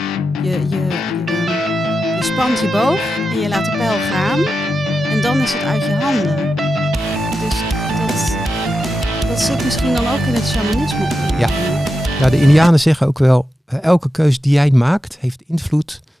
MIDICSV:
0, 0, Header, 1, 5, 480
1, 0, Start_track
1, 0, Key_signature, 0, "minor"
1, 0, Tempo, 377596
1, 1159, Time_signature, 4, 2, 24, 8
1, 16110, End_track
2, 0, Start_track
2, 0, Title_t, "Lead electric guitar"
2, 0, Program_c, 0, 29
2, 1628, Note_on_c, 0, 74, 71
2, 1855, Note_off_c, 0, 74, 0
2, 1877, Note_on_c, 0, 76, 76
2, 2107, Note_off_c, 0, 76, 0
2, 2122, Note_on_c, 0, 76, 93
2, 2787, Note_off_c, 0, 76, 0
2, 2817, Note_on_c, 0, 72, 84
2, 4210, Note_off_c, 0, 72, 0
2, 4509, Note_on_c, 0, 76, 100
2, 4759, Note_off_c, 0, 76, 0
2, 4759, Note_on_c, 0, 74, 92
2, 5236, Note_on_c, 0, 72, 89
2, 5247, Note_off_c, 0, 74, 0
2, 5678, Note_on_c, 0, 74, 90
2, 5725, Note_off_c, 0, 72, 0
2, 8279, Note_off_c, 0, 74, 0
2, 8376, Note_on_c, 0, 76, 100
2, 8606, Note_off_c, 0, 76, 0
2, 8622, Note_on_c, 0, 76, 96
2, 9051, Note_off_c, 0, 76, 0
2, 9101, Note_on_c, 0, 81, 109
2, 9754, Note_off_c, 0, 81, 0
2, 9821, Note_on_c, 0, 79, 104
2, 10032, Note_off_c, 0, 79, 0
2, 10032, Note_on_c, 0, 81, 97
2, 10753, Note_off_c, 0, 81, 0
2, 10758, Note_on_c, 0, 79, 94
2, 10976, Note_off_c, 0, 79, 0
2, 11003, Note_on_c, 0, 77, 90
2, 11240, Note_off_c, 0, 77, 0
2, 11245, Note_on_c, 0, 76, 82
2, 11483, Note_off_c, 0, 76, 0
2, 11505, Note_on_c, 0, 76, 92
2, 12193, Note_off_c, 0, 76, 0
2, 12198, Note_on_c, 0, 74, 92
2, 12417, Note_off_c, 0, 74, 0
2, 12447, Note_on_c, 0, 76, 92
2, 12930, Note_off_c, 0, 76, 0
2, 12935, Note_on_c, 0, 74, 94
2, 13653, Note_on_c, 0, 81, 100
2, 13666, Note_off_c, 0, 74, 0
2, 13873, Note_off_c, 0, 81, 0
2, 13878, Note_on_c, 0, 79, 84
2, 14100, Note_off_c, 0, 79, 0
2, 14129, Note_on_c, 0, 79, 98
2, 14609, Note_on_c, 0, 76, 91
2, 14617, Note_off_c, 0, 79, 0
2, 15336, Note_off_c, 0, 76, 0
2, 15341, Note_on_c, 0, 74, 86
2, 16046, Note_off_c, 0, 74, 0
2, 16051, Note_on_c, 0, 76, 84
2, 16110, Note_off_c, 0, 76, 0
2, 16110, End_track
3, 0, Start_track
3, 0, Title_t, "Distorted electric guitar"
3, 0, Program_c, 1, 30
3, 0, Note_on_c, 1, 43, 83
3, 0, Note_on_c, 1, 50, 94
3, 0, Note_on_c, 1, 55, 96
3, 175, Note_off_c, 1, 43, 0
3, 179, Note_off_c, 1, 50, 0
3, 181, Note_off_c, 1, 55, 0
3, 191, Note_on_c, 1, 43, 74
3, 203, Note_on_c, 1, 50, 73
3, 412, Note_off_c, 1, 43, 0
3, 418, Note_off_c, 1, 50, 0
3, 444, Note_on_c, 1, 43, 64
3, 449, Note_on_c, 1, 50, 68
3, 658, Note_off_c, 1, 43, 0
3, 660, Note_off_c, 1, 50, 0
3, 676, Note_on_c, 1, 50, 83
3, 678, Note_on_c, 1, 43, 73
3, 894, Note_off_c, 1, 50, 0
3, 895, Note_off_c, 1, 43, 0
3, 919, Note_on_c, 1, 43, 61
3, 924, Note_on_c, 1, 50, 67
3, 1135, Note_off_c, 1, 43, 0
3, 1137, Note_off_c, 1, 50, 0
3, 1150, Note_on_c, 1, 45, 84
3, 1155, Note_on_c, 1, 52, 90
3, 1161, Note_on_c, 1, 57, 88
3, 1375, Note_off_c, 1, 45, 0
3, 1382, Note_off_c, 1, 52, 0
3, 1385, Note_off_c, 1, 57, 0
3, 1390, Note_on_c, 1, 45, 62
3, 1395, Note_on_c, 1, 52, 72
3, 1610, Note_off_c, 1, 45, 0
3, 1612, Note_off_c, 1, 52, 0
3, 1632, Note_on_c, 1, 52, 82
3, 1633, Note_on_c, 1, 45, 73
3, 1850, Note_off_c, 1, 45, 0
3, 1850, Note_off_c, 1, 52, 0
3, 1878, Note_on_c, 1, 45, 85
3, 1886, Note_on_c, 1, 52, 90
3, 1893, Note_on_c, 1, 57, 104
3, 2092, Note_off_c, 1, 45, 0
3, 2096, Note_off_c, 1, 52, 0
3, 2107, Note_on_c, 1, 45, 77
3, 2110, Note_off_c, 1, 57, 0
3, 2111, Note_on_c, 1, 52, 70
3, 2327, Note_off_c, 1, 45, 0
3, 2329, Note_off_c, 1, 52, 0
3, 2345, Note_on_c, 1, 45, 68
3, 2351, Note_on_c, 1, 52, 72
3, 2559, Note_off_c, 1, 45, 0
3, 2568, Note_off_c, 1, 52, 0
3, 2574, Note_on_c, 1, 45, 72
3, 2582, Note_on_c, 1, 52, 87
3, 2800, Note_off_c, 1, 45, 0
3, 2804, Note_off_c, 1, 52, 0
3, 2817, Note_on_c, 1, 45, 60
3, 2824, Note_on_c, 1, 52, 72
3, 3028, Note_off_c, 1, 45, 0
3, 3044, Note_off_c, 1, 52, 0
3, 3044, Note_on_c, 1, 45, 92
3, 3056, Note_on_c, 1, 57, 95
3, 3057, Note_on_c, 1, 52, 91
3, 3283, Note_off_c, 1, 45, 0
3, 3284, Note_off_c, 1, 52, 0
3, 3290, Note_off_c, 1, 57, 0
3, 3300, Note_on_c, 1, 52, 76
3, 3301, Note_on_c, 1, 45, 67
3, 3521, Note_off_c, 1, 52, 0
3, 3522, Note_off_c, 1, 45, 0
3, 3538, Note_on_c, 1, 45, 67
3, 3540, Note_on_c, 1, 52, 76
3, 3753, Note_off_c, 1, 45, 0
3, 3758, Note_off_c, 1, 52, 0
3, 3768, Note_on_c, 1, 45, 85
3, 3774, Note_on_c, 1, 52, 89
3, 3784, Note_on_c, 1, 57, 106
3, 3990, Note_off_c, 1, 45, 0
3, 3999, Note_off_c, 1, 52, 0
3, 4005, Note_on_c, 1, 45, 75
3, 4013, Note_off_c, 1, 57, 0
3, 4014, Note_on_c, 1, 52, 76
3, 4233, Note_off_c, 1, 45, 0
3, 4233, Note_off_c, 1, 52, 0
3, 4248, Note_on_c, 1, 52, 73
3, 4249, Note_on_c, 1, 45, 66
3, 4471, Note_off_c, 1, 45, 0
3, 4474, Note_off_c, 1, 52, 0
3, 4486, Note_on_c, 1, 45, 73
3, 4493, Note_on_c, 1, 52, 78
3, 4713, Note_off_c, 1, 45, 0
3, 4716, Note_off_c, 1, 52, 0
3, 4732, Note_on_c, 1, 45, 69
3, 4734, Note_on_c, 1, 52, 74
3, 4949, Note_on_c, 1, 43, 89
3, 4953, Note_off_c, 1, 45, 0
3, 4957, Note_off_c, 1, 52, 0
3, 4958, Note_on_c, 1, 50, 97
3, 4962, Note_on_c, 1, 55, 96
3, 5194, Note_off_c, 1, 43, 0
3, 5198, Note_off_c, 1, 50, 0
3, 5200, Note_off_c, 1, 55, 0
3, 5211, Note_on_c, 1, 43, 66
3, 5214, Note_on_c, 1, 50, 74
3, 5429, Note_off_c, 1, 43, 0
3, 5436, Note_off_c, 1, 50, 0
3, 5444, Note_on_c, 1, 43, 69
3, 5452, Note_on_c, 1, 50, 77
3, 5658, Note_off_c, 1, 43, 0
3, 5661, Note_off_c, 1, 50, 0
3, 5673, Note_on_c, 1, 43, 87
3, 5676, Note_on_c, 1, 50, 96
3, 5686, Note_on_c, 1, 55, 100
3, 5902, Note_off_c, 1, 43, 0
3, 5910, Note_off_c, 1, 50, 0
3, 5918, Note_on_c, 1, 43, 71
3, 5921, Note_off_c, 1, 55, 0
3, 5925, Note_on_c, 1, 50, 77
3, 6147, Note_off_c, 1, 43, 0
3, 6151, Note_off_c, 1, 50, 0
3, 6181, Note_on_c, 1, 50, 73
3, 6182, Note_on_c, 1, 43, 68
3, 6399, Note_off_c, 1, 50, 0
3, 6400, Note_off_c, 1, 43, 0
3, 6418, Note_on_c, 1, 43, 75
3, 6423, Note_on_c, 1, 50, 86
3, 6637, Note_off_c, 1, 43, 0
3, 6640, Note_off_c, 1, 50, 0
3, 6664, Note_on_c, 1, 43, 76
3, 6673, Note_on_c, 1, 50, 81
3, 6880, Note_off_c, 1, 43, 0
3, 6885, Note_off_c, 1, 50, 0
3, 6904, Note_on_c, 1, 43, 78
3, 6911, Note_on_c, 1, 50, 96
3, 6920, Note_on_c, 1, 55, 94
3, 7130, Note_off_c, 1, 43, 0
3, 7133, Note_off_c, 1, 50, 0
3, 7138, Note_off_c, 1, 55, 0
3, 7155, Note_on_c, 1, 43, 61
3, 7155, Note_on_c, 1, 50, 77
3, 7366, Note_off_c, 1, 43, 0
3, 7366, Note_off_c, 1, 50, 0
3, 7395, Note_on_c, 1, 43, 67
3, 7399, Note_on_c, 1, 50, 80
3, 7605, Note_off_c, 1, 43, 0
3, 7607, Note_off_c, 1, 50, 0
3, 7631, Note_on_c, 1, 43, 92
3, 7638, Note_on_c, 1, 50, 91
3, 7641, Note_on_c, 1, 55, 92
3, 7853, Note_off_c, 1, 43, 0
3, 7856, Note_off_c, 1, 50, 0
3, 7858, Note_off_c, 1, 55, 0
3, 7880, Note_on_c, 1, 43, 72
3, 7885, Note_on_c, 1, 50, 75
3, 8088, Note_off_c, 1, 43, 0
3, 8091, Note_off_c, 1, 50, 0
3, 8107, Note_on_c, 1, 43, 65
3, 8116, Note_on_c, 1, 50, 79
3, 8322, Note_off_c, 1, 43, 0
3, 8326, Note_off_c, 1, 50, 0
3, 8354, Note_on_c, 1, 43, 71
3, 8363, Note_on_c, 1, 50, 79
3, 8565, Note_off_c, 1, 43, 0
3, 8569, Note_off_c, 1, 50, 0
3, 8589, Note_on_c, 1, 43, 59
3, 8599, Note_on_c, 1, 50, 71
3, 8802, Note_off_c, 1, 43, 0
3, 8807, Note_off_c, 1, 50, 0
3, 8833, Note_on_c, 1, 45, 79
3, 8843, Note_on_c, 1, 57, 98
3, 8845, Note_on_c, 1, 52, 94
3, 9054, Note_off_c, 1, 45, 0
3, 9059, Note_off_c, 1, 57, 0
3, 9060, Note_off_c, 1, 52, 0
3, 9074, Note_on_c, 1, 45, 62
3, 9079, Note_on_c, 1, 52, 68
3, 9285, Note_off_c, 1, 45, 0
3, 9287, Note_off_c, 1, 52, 0
3, 9321, Note_on_c, 1, 45, 72
3, 9323, Note_on_c, 1, 52, 86
3, 9523, Note_off_c, 1, 45, 0
3, 9529, Note_off_c, 1, 52, 0
3, 9538, Note_on_c, 1, 45, 86
3, 9547, Note_on_c, 1, 52, 93
3, 9549, Note_on_c, 1, 57, 93
3, 9767, Note_off_c, 1, 45, 0
3, 9771, Note_off_c, 1, 52, 0
3, 9772, Note_off_c, 1, 57, 0
3, 9791, Note_on_c, 1, 45, 77
3, 9792, Note_on_c, 1, 52, 84
3, 10004, Note_off_c, 1, 45, 0
3, 10005, Note_off_c, 1, 52, 0
3, 10038, Note_on_c, 1, 45, 67
3, 10047, Note_on_c, 1, 52, 80
3, 10247, Note_off_c, 1, 45, 0
3, 10252, Note_off_c, 1, 52, 0
3, 10275, Note_on_c, 1, 45, 74
3, 10281, Note_on_c, 1, 52, 82
3, 10486, Note_off_c, 1, 45, 0
3, 10489, Note_off_c, 1, 52, 0
3, 10501, Note_on_c, 1, 45, 72
3, 10512, Note_on_c, 1, 52, 76
3, 10719, Note_off_c, 1, 45, 0
3, 10725, Note_off_c, 1, 52, 0
3, 10741, Note_on_c, 1, 45, 82
3, 10745, Note_on_c, 1, 52, 89
3, 10753, Note_on_c, 1, 57, 89
3, 10969, Note_off_c, 1, 45, 0
3, 10971, Note_off_c, 1, 52, 0
3, 10975, Note_off_c, 1, 57, 0
3, 10984, Note_on_c, 1, 45, 64
3, 10986, Note_on_c, 1, 52, 74
3, 11201, Note_off_c, 1, 45, 0
3, 11202, Note_off_c, 1, 52, 0
3, 11230, Note_on_c, 1, 45, 69
3, 11235, Note_on_c, 1, 52, 82
3, 11439, Note_off_c, 1, 45, 0
3, 11447, Note_off_c, 1, 52, 0
3, 11454, Note_on_c, 1, 45, 89
3, 11464, Note_on_c, 1, 52, 88
3, 11467, Note_on_c, 1, 57, 94
3, 11686, Note_off_c, 1, 45, 0
3, 11691, Note_off_c, 1, 52, 0
3, 11693, Note_off_c, 1, 57, 0
3, 11708, Note_on_c, 1, 45, 72
3, 11712, Note_on_c, 1, 52, 85
3, 11924, Note_off_c, 1, 45, 0
3, 11926, Note_off_c, 1, 52, 0
3, 11952, Note_on_c, 1, 45, 67
3, 11956, Note_on_c, 1, 52, 72
3, 12166, Note_off_c, 1, 45, 0
3, 12168, Note_off_c, 1, 52, 0
3, 12202, Note_on_c, 1, 45, 69
3, 12206, Note_on_c, 1, 52, 84
3, 12411, Note_off_c, 1, 45, 0
3, 12414, Note_off_c, 1, 52, 0
3, 12452, Note_on_c, 1, 45, 68
3, 12452, Note_on_c, 1, 52, 74
3, 12657, Note_off_c, 1, 45, 0
3, 12657, Note_off_c, 1, 52, 0
3, 12664, Note_on_c, 1, 43, 89
3, 12670, Note_on_c, 1, 50, 82
3, 12676, Note_on_c, 1, 55, 90
3, 12893, Note_off_c, 1, 43, 0
3, 12896, Note_off_c, 1, 50, 0
3, 12899, Note_off_c, 1, 55, 0
3, 12917, Note_on_c, 1, 43, 64
3, 12919, Note_on_c, 1, 50, 71
3, 13130, Note_off_c, 1, 43, 0
3, 13131, Note_off_c, 1, 50, 0
3, 13143, Note_on_c, 1, 43, 71
3, 13154, Note_on_c, 1, 50, 74
3, 13364, Note_off_c, 1, 43, 0
3, 13369, Note_off_c, 1, 50, 0
3, 13387, Note_on_c, 1, 43, 84
3, 13389, Note_on_c, 1, 50, 97
3, 13395, Note_on_c, 1, 55, 97
3, 13616, Note_off_c, 1, 43, 0
3, 13617, Note_off_c, 1, 50, 0
3, 13620, Note_off_c, 1, 55, 0
3, 13639, Note_on_c, 1, 43, 73
3, 13644, Note_on_c, 1, 50, 74
3, 13852, Note_off_c, 1, 43, 0
3, 13855, Note_off_c, 1, 50, 0
3, 13891, Note_on_c, 1, 43, 76
3, 13892, Note_on_c, 1, 50, 73
3, 14094, Note_off_c, 1, 43, 0
3, 14099, Note_off_c, 1, 50, 0
3, 14109, Note_on_c, 1, 43, 81
3, 14113, Note_on_c, 1, 50, 81
3, 14328, Note_off_c, 1, 43, 0
3, 14330, Note_off_c, 1, 50, 0
3, 14357, Note_on_c, 1, 43, 71
3, 14362, Note_on_c, 1, 50, 84
3, 14573, Note_off_c, 1, 43, 0
3, 14575, Note_off_c, 1, 50, 0
3, 14596, Note_on_c, 1, 43, 93
3, 14599, Note_on_c, 1, 50, 92
3, 14604, Note_on_c, 1, 55, 100
3, 14815, Note_off_c, 1, 43, 0
3, 14815, Note_off_c, 1, 50, 0
3, 14827, Note_off_c, 1, 55, 0
3, 14830, Note_on_c, 1, 50, 74
3, 14831, Note_on_c, 1, 43, 66
3, 15050, Note_off_c, 1, 50, 0
3, 15051, Note_off_c, 1, 43, 0
3, 15069, Note_on_c, 1, 43, 76
3, 15075, Note_on_c, 1, 50, 77
3, 15291, Note_off_c, 1, 43, 0
3, 15293, Note_off_c, 1, 50, 0
3, 15315, Note_on_c, 1, 43, 94
3, 15317, Note_on_c, 1, 55, 97
3, 15319, Note_on_c, 1, 50, 94
3, 15529, Note_off_c, 1, 43, 0
3, 15531, Note_off_c, 1, 50, 0
3, 15544, Note_on_c, 1, 43, 69
3, 15545, Note_off_c, 1, 55, 0
3, 15546, Note_on_c, 1, 50, 77
3, 15769, Note_off_c, 1, 43, 0
3, 15770, Note_off_c, 1, 50, 0
3, 15783, Note_on_c, 1, 43, 67
3, 15789, Note_on_c, 1, 50, 69
3, 16009, Note_off_c, 1, 43, 0
3, 16012, Note_off_c, 1, 50, 0
3, 16033, Note_on_c, 1, 43, 70
3, 16038, Note_on_c, 1, 50, 86
3, 16110, Note_off_c, 1, 43, 0
3, 16110, Note_off_c, 1, 50, 0
3, 16110, End_track
4, 0, Start_track
4, 0, Title_t, "Picked electric bass"
4, 0, Program_c, 2, 34
4, 8827, Note_on_c, 2, 33, 91
4, 8994, Note_off_c, 2, 33, 0
4, 9067, Note_on_c, 2, 33, 77
4, 9235, Note_off_c, 2, 33, 0
4, 9301, Note_on_c, 2, 33, 96
4, 9471, Note_off_c, 2, 33, 0
4, 9546, Note_on_c, 2, 33, 82
4, 9714, Note_off_c, 2, 33, 0
4, 9799, Note_on_c, 2, 33, 91
4, 9963, Note_off_c, 2, 33, 0
4, 10028, Note_on_c, 2, 33, 90
4, 10196, Note_off_c, 2, 33, 0
4, 10265, Note_on_c, 2, 43, 90
4, 10434, Note_off_c, 2, 43, 0
4, 10519, Note_on_c, 2, 43, 82
4, 10683, Note_off_c, 2, 43, 0
4, 10755, Note_on_c, 2, 33, 92
4, 10921, Note_off_c, 2, 33, 0
4, 11014, Note_on_c, 2, 33, 81
4, 11173, Note_off_c, 2, 33, 0
4, 11242, Note_on_c, 2, 33, 91
4, 11405, Note_off_c, 2, 33, 0
4, 11477, Note_on_c, 2, 33, 82
4, 11642, Note_off_c, 2, 33, 0
4, 11720, Note_on_c, 2, 33, 91
4, 11884, Note_off_c, 2, 33, 0
4, 11954, Note_on_c, 2, 36, 82
4, 12121, Note_off_c, 2, 36, 0
4, 12184, Note_on_c, 2, 36, 90
4, 12355, Note_off_c, 2, 36, 0
4, 12445, Note_on_c, 2, 33, 77
4, 12608, Note_off_c, 2, 33, 0
4, 12679, Note_on_c, 2, 31, 89
4, 12845, Note_off_c, 2, 31, 0
4, 12904, Note_on_c, 2, 31, 83
4, 13076, Note_off_c, 2, 31, 0
4, 13158, Note_on_c, 2, 31, 91
4, 13325, Note_off_c, 2, 31, 0
4, 13395, Note_on_c, 2, 31, 80
4, 13563, Note_off_c, 2, 31, 0
4, 13640, Note_on_c, 2, 31, 87
4, 13806, Note_off_c, 2, 31, 0
4, 13883, Note_on_c, 2, 31, 87
4, 14048, Note_off_c, 2, 31, 0
4, 14117, Note_on_c, 2, 41, 90
4, 14285, Note_off_c, 2, 41, 0
4, 14358, Note_on_c, 2, 41, 80
4, 14526, Note_off_c, 2, 41, 0
4, 14598, Note_on_c, 2, 31, 91
4, 14767, Note_off_c, 2, 31, 0
4, 14823, Note_on_c, 2, 31, 86
4, 14997, Note_off_c, 2, 31, 0
4, 15063, Note_on_c, 2, 31, 95
4, 15238, Note_off_c, 2, 31, 0
4, 15313, Note_on_c, 2, 31, 84
4, 15484, Note_off_c, 2, 31, 0
4, 15559, Note_on_c, 2, 31, 96
4, 15729, Note_off_c, 2, 31, 0
4, 15793, Note_on_c, 2, 35, 92
4, 15966, Note_off_c, 2, 35, 0
4, 16034, Note_on_c, 2, 35, 86
4, 16110, Note_off_c, 2, 35, 0
4, 16110, End_track
5, 0, Start_track
5, 0, Title_t, "Drums"
5, 8830, Note_on_c, 9, 36, 113
5, 8830, Note_on_c, 9, 46, 58
5, 8957, Note_off_c, 9, 36, 0
5, 8957, Note_off_c, 9, 46, 0
5, 9312, Note_on_c, 9, 46, 53
5, 9318, Note_on_c, 9, 38, 114
5, 9439, Note_off_c, 9, 46, 0
5, 9445, Note_off_c, 9, 38, 0
5, 9554, Note_on_c, 9, 36, 85
5, 9681, Note_off_c, 9, 36, 0
5, 9797, Note_on_c, 9, 36, 113
5, 9798, Note_on_c, 9, 46, 52
5, 9924, Note_off_c, 9, 36, 0
5, 9925, Note_off_c, 9, 46, 0
5, 10281, Note_on_c, 9, 46, 60
5, 10288, Note_on_c, 9, 38, 115
5, 10408, Note_off_c, 9, 46, 0
5, 10415, Note_off_c, 9, 38, 0
5, 10519, Note_on_c, 9, 36, 88
5, 10646, Note_off_c, 9, 36, 0
5, 10755, Note_on_c, 9, 46, 56
5, 10757, Note_on_c, 9, 36, 118
5, 10882, Note_off_c, 9, 46, 0
5, 10884, Note_off_c, 9, 36, 0
5, 11237, Note_on_c, 9, 46, 59
5, 11243, Note_on_c, 9, 38, 104
5, 11364, Note_off_c, 9, 46, 0
5, 11370, Note_off_c, 9, 38, 0
5, 11479, Note_on_c, 9, 36, 83
5, 11606, Note_off_c, 9, 36, 0
5, 11721, Note_on_c, 9, 36, 107
5, 11723, Note_on_c, 9, 46, 58
5, 11849, Note_off_c, 9, 36, 0
5, 11850, Note_off_c, 9, 46, 0
5, 12200, Note_on_c, 9, 46, 60
5, 12206, Note_on_c, 9, 38, 113
5, 12327, Note_off_c, 9, 46, 0
5, 12333, Note_off_c, 9, 38, 0
5, 12442, Note_on_c, 9, 36, 82
5, 12569, Note_off_c, 9, 36, 0
5, 12681, Note_on_c, 9, 46, 55
5, 12682, Note_on_c, 9, 36, 114
5, 12808, Note_off_c, 9, 46, 0
5, 12809, Note_off_c, 9, 36, 0
5, 13169, Note_on_c, 9, 46, 56
5, 13175, Note_on_c, 9, 38, 113
5, 13296, Note_off_c, 9, 46, 0
5, 13303, Note_off_c, 9, 38, 0
5, 13403, Note_on_c, 9, 36, 84
5, 13530, Note_off_c, 9, 36, 0
5, 13635, Note_on_c, 9, 46, 53
5, 13642, Note_on_c, 9, 36, 106
5, 13763, Note_off_c, 9, 46, 0
5, 13769, Note_off_c, 9, 36, 0
5, 14119, Note_on_c, 9, 46, 58
5, 14125, Note_on_c, 9, 38, 114
5, 14246, Note_off_c, 9, 46, 0
5, 14252, Note_off_c, 9, 38, 0
5, 14357, Note_on_c, 9, 36, 80
5, 14485, Note_off_c, 9, 36, 0
5, 14595, Note_on_c, 9, 46, 59
5, 14598, Note_on_c, 9, 36, 111
5, 14723, Note_off_c, 9, 46, 0
5, 14726, Note_off_c, 9, 36, 0
5, 15083, Note_on_c, 9, 46, 59
5, 15089, Note_on_c, 9, 38, 111
5, 15210, Note_off_c, 9, 46, 0
5, 15216, Note_off_c, 9, 38, 0
5, 15319, Note_on_c, 9, 36, 88
5, 15446, Note_off_c, 9, 36, 0
5, 15561, Note_on_c, 9, 36, 111
5, 15565, Note_on_c, 9, 46, 57
5, 15688, Note_off_c, 9, 36, 0
5, 15692, Note_off_c, 9, 46, 0
5, 16056, Note_on_c, 9, 38, 61
5, 16110, Note_off_c, 9, 38, 0
5, 16110, End_track
0, 0, End_of_file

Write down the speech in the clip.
je, je, je, je spant je boog en je laat de pijl gaan. En dan is het uit je handen. Dus dat, Dat, dat zit misschien dan ook in het shamanisme op die Ja. manier. Ja, de Indianen zeggen ook wel, eh, elke keus die jij maakt heeft invloed